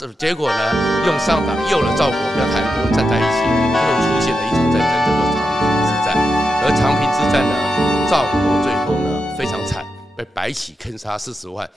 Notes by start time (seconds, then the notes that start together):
0.21 F#5
0.45 A#4 D5 G5
0.71 G1 G2 D3 G3 A#3 G4 G5
1.03 D#5
1.27 D2 D3 G3 A#3 G4 D5
1.47 D5
1.56 G4 C5
1.81 G1 G2 D3 G3 A#3 G4
2.02 D#5
2.11 G4 A#4 D5
2.35 D2 D3 G3 A#3 G4
2.65 D#5
2.71 F#1
2.77 G1
2.84 G#1
2.89 A1 A2 E3 A3 C#4 E4 G4 C#5 A5
3.19 G4 C#5 E5
3.44 E1 E2 E3 A3 C#4 G4
3.74 C#5 F#5
3.98 A1 A2 E3 A3 C#4 G4
4.27 G5
4.51 E1 E2 E3 A3 C#4 G4 E5
4.78 A4 D5 F#5
5.05 D2 D3 F#3 A3 D4 A4 A5
5.34 F#4 A4 D5
5.60 A1 A2 F#3 A3 D4 A4
5.87 C5
6.14 D2 D3 F#3 A3 D4 F#4 A4 D5
6.68 A1 A2 F#3 A3 D4 A4
7.21 G1 G2 G3 A#3 D4 A4 A#5
7.77 D2 D3 G3 A#3 D4 A4
8.31 G1 G2 G3 A#3 D4 A4 A5
8.87 D2 D3 F#3 C4 D4 A4 F#5
9.41 G2 A#3 G4 A4 D5 A#5